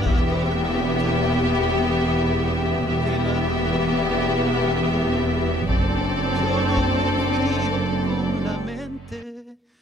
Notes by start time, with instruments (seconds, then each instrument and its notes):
0.06 double bass section E1, cello section E2, viola section B3, french horn section B3 G4, violin section G4 E5, taiko
2.87 double bass section E1, cello section E2, viola section B3, french horn section B3 G4, violin section G4 E5
5.69 double bass section F#1, cello section F#2, viola section C4, french horn section C4 D4, violin section A4 D5, taiko
6.77 taiko
8.55 reverse cymbal